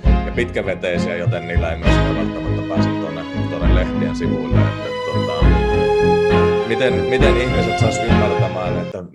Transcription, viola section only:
0, 0, Header, 1, 2, 480
1, 0, Start_track
1, 0, Tempo, 602410
1, 43, Time_signature, 3, 2, 24, 8
1, 1963, Tempo, 591133
1, 7203, End_track
2, 0, Start_track
2, 0, Title_t, "Viola section"
2, 0, Program_c, 0, 48
2, 46, Note_on_c, 0, 56, 57
2, 269, Note_off_c, 0, 56, 0
2, 286, Note_on_c, 0, 56, 31
2, 350, Note_off_c, 0, 56, 0
2, 525, Note_on_c, 0, 56, 32
2, 588, Note_off_c, 0, 56, 0
2, 760, Note_on_c, 0, 56, 47
2, 986, Note_off_c, 0, 56, 0
2, 1247, Note_on_c, 0, 56, 42
2, 1311, Note_off_c, 0, 56, 0
2, 1472, Note_on_c, 0, 63, 86
2, 1474, Note_on_c, 0, 56, 87
2, 1700, Note_off_c, 0, 63, 0
2, 1701, Note_off_c, 0, 56, 0
2, 1718, Note_on_c, 0, 56, 42
2, 1721, Note_on_c, 0, 59, 37
2, 1781, Note_off_c, 0, 56, 0
2, 1785, Note_off_c, 0, 59, 0
2, 1966, Note_on_c, 0, 56, 42
2, 1970, Note_off_c, 0, 56, 0
2, 1970, Note_on_c, 0, 56, 42
2, 2035, Note_off_c, 0, 56, 0
2, 2195, Note_on_c, 0, 56, 61
2, 2196, Note_on_c, 0, 63, 56
2, 2423, Note_off_c, 0, 56, 0
2, 2424, Note_off_c, 0, 63, 0
2, 2680, Note_on_c, 0, 56, 52
2, 2681, Note_off_c, 0, 56, 0
2, 2681, Note_on_c, 0, 56, 49
2, 2746, Note_off_c, 0, 56, 0
2, 2919, Note_on_c, 0, 56, 59
2, 2922, Note_on_c, 0, 63, 59
2, 3146, Note_off_c, 0, 56, 0
2, 3148, Note_off_c, 0, 63, 0
2, 3153, Note_on_c, 0, 59, 45
2, 3158, Note_on_c, 0, 56, 42
2, 3218, Note_off_c, 0, 59, 0
2, 3223, Note_off_c, 0, 56, 0
2, 3413, Note_on_c, 0, 56, 38
2, 3416, Note_off_c, 0, 56, 0
2, 3416, Note_on_c, 0, 56, 40
2, 3481, Note_off_c, 0, 56, 0
2, 3650, Note_on_c, 0, 56, 61
2, 3651, Note_on_c, 0, 63, 60
2, 3872, Note_off_c, 0, 56, 0
2, 3872, Note_off_c, 0, 63, 0
2, 4138, Note_on_c, 0, 56, 54
2, 4139, Note_off_c, 0, 56, 0
2, 4139, Note_on_c, 0, 56, 52
2, 4204, Note_off_c, 0, 56, 0
2, 4363, Note_on_c, 0, 65, 68
2, 4365, Note_on_c, 0, 56, 71
2, 4588, Note_off_c, 0, 65, 0
2, 4589, Note_off_c, 0, 56, 0
2, 4605, Note_on_c, 0, 60, 53
2, 4608, Note_on_c, 0, 56, 45
2, 4670, Note_off_c, 0, 60, 0
2, 4673, Note_off_c, 0, 56, 0
2, 4848, Note_on_c, 0, 56, 43
2, 4849, Note_off_c, 0, 56, 0
2, 4849, Note_on_c, 0, 56, 53
2, 4914, Note_off_c, 0, 56, 0
2, 5087, Note_on_c, 0, 65, 77
2, 5088, Note_on_c, 0, 56, 79
2, 5312, Note_off_c, 0, 65, 0
2, 5313, Note_off_c, 0, 56, 0
2, 5576, Note_on_c, 0, 56, 62
2, 5577, Note_off_c, 0, 56, 0
2, 5577, Note_on_c, 0, 56, 64
2, 5642, Note_off_c, 0, 56, 0
2, 5815, Note_on_c, 0, 65, 73
2, 5817, Note_on_c, 0, 56, 87
2, 6035, Note_off_c, 0, 65, 0
2, 6036, Note_off_c, 0, 56, 0
2, 6054, Note_on_c, 0, 60, 60
2, 6056, Note_on_c, 0, 56, 62
2, 6119, Note_off_c, 0, 60, 0
2, 6121, Note_off_c, 0, 56, 0
2, 6290, Note_on_c, 0, 56, 56
2, 6291, Note_off_c, 0, 56, 0
2, 6291, Note_on_c, 0, 56, 62
2, 6356, Note_off_c, 0, 56, 0
2, 6537, Note_on_c, 0, 56, 87
2, 6539, Note_on_c, 0, 65, 81
2, 6754, Note_off_c, 0, 56, 0
2, 6755, Note_off_c, 0, 65, 0
2, 7002, Note_on_c, 0, 56, 66
2, 7004, Note_off_c, 0, 56, 0
2, 7004, Note_on_c, 0, 56, 66
2, 7069, Note_off_c, 0, 56, 0
2, 7203, End_track
0, 0, End_of_file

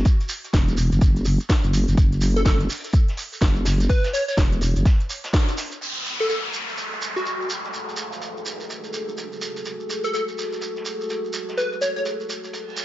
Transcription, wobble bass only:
0, 0, Header, 1, 2, 480
1, 0, Start_track
1, 0, Key_signature, 3, "minor"
1, 0, Tempo, 480000
1, 55, Time_signature, 4, 2, 24, 8
1, 12846, End_track
2, 0, Start_track
2, 0, Title_t, "Wobble bass"
2, 0, Program_c, 0, 39
2, 535, Note_on_c, 0, 28, 97
2, 900, Note_off_c, 0, 28, 0
2, 924, Note_on_c, 0, 30, 99
2, 1000, Note_off_c, 0, 30, 0
2, 1015, Note_on_c, 0, 30, 93
2, 1380, Note_off_c, 0, 30, 0
2, 1644, Note_on_c, 0, 30, 92
2, 1860, Note_off_c, 0, 30, 0
2, 1884, Note_on_c, 0, 30, 97
2, 1960, Note_off_c, 0, 30, 0
2, 1975, Note_on_c, 0, 30, 95
2, 2440, Note_off_c, 0, 30, 0
2, 2455, Note_on_c, 0, 30, 98
2, 2680, Note_off_c, 0, 30, 0
2, 3415, Note_on_c, 0, 30, 94
2, 3880, Note_off_c, 0, 30, 0
2, 4375, Note_on_c, 0, 28, 101
2, 4740, Note_off_c, 0, 28, 0
2, 4764, Note_on_c, 0, 30, 98
2, 4840, Note_off_c, 0, 30, 0
2, 12846, End_track
0, 0, End_of_file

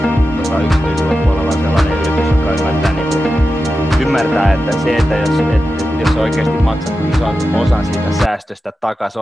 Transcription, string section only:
0, 0, Header, 1, 2, 480
1, 0, Start_track
1, 0, Tempo, 535714
1, 151, Time_signature, 4, 2, 24, 8
1, 7396, End_track
2, 0, Start_track
2, 0, Title_t, "String section"
2, 0, Program_c, 0, 48
2, 0, Note_on_c, 0, 51, 80
2, 0, Note_on_c, 0, 58, 74
2, 0, Note_on_c, 0, 61, 74
2, 0, Note_on_c, 0, 67, 88
2, 5871, Note_off_c, 0, 51, 0
2, 5871, Note_off_c, 0, 58, 0
2, 5871, Note_off_c, 0, 61, 0
2, 5873, Note_off_c, 0, 67, 0
2, 5909, Note_on_c, 0, 63, 77
2, 5910, Note_on_c, 0, 68, 90
2, 5911, Note_on_c, 0, 53, 83
2, 5912, Note_on_c, 0, 60, 77
2, 7396, Note_off_c, 0, 53, 0
2, 7396, Note_off_c, 0, 60, 0
2, 7396, Note_off_c, 0, 63, 0
2, 7396, Note_off_c, 0, 68, 0
2, 7396, End_track
0, 0, End_of_file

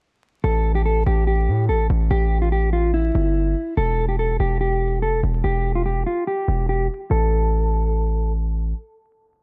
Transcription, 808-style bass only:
0, 0, Header, 1, 2, 480
1, 0, Start_track
1, 0, Tempo, 416667
1, 507, Time_signature, 4, 2, 24, 8
1, 10855, End_track
2, 0, Start_track
2, 0, Title_t, "808-style bass"
2, 0, Program_c, 0, 38
2, 507, Note_on_c, 0, 33, 109
2, 1198, Note_off_c, 0, 33, 0
2, 1226, Note_on_c, 0, 33, 106
2, 1706, Note_on_c, 0, 45, 93
2, 1723, Note_off_c, 0, 33, 0
2, 1946, Note_on_c, 0, 33, 96
2, 1964, Note_off_c, 0, 45, 0
2, 2175, Note_off_c, 0, 33, 0
2, 2187, Note_on_c, 0, 33, 104
2, 2417, Note_off_c, 0, 33, 0
2, 2427, Note_on_c, 0, 33, 110
2, 3581, Note_off_c, 0, 33, 0
2, 3628, Note_on_c, 0, 31, 105
2, 4088, Note_off_c, 0, 31, 0
2, 4347, Note_on_c, 0, 28, 111
2, 5038, Note_off_c, 0, 28, 0
2, 5068, Note_on_c, 0, 28, 105
2, 5788, Note_on_c, 0, 29, 97
2, 5805, Note_off_c, 0, 28, 0
2, 5908, Note_on_c, 0, 28, 95
2, 5925, Note_off_c, 0, 29, 0
2, 6021, Note_off_c, 0, 28, 0
2, 6028, Note_on_c, 0, 28, 101
2, 6258, Note_off_c, 0, 28, 0
2, 6269, Note_on_c, 0, 28, 112
2, 6959, Note_off_c, 0, 28, 0
2, 7467, Note_on_c, 0, 28, 103
2, 7928, Note_off_c, 0, 28, 0
2, 8187, Note_on_c, 0, 33, 110
2, 10061, Note_off_c, 0, 33, 0
2, 10855, End_track
0, 0, End_of_file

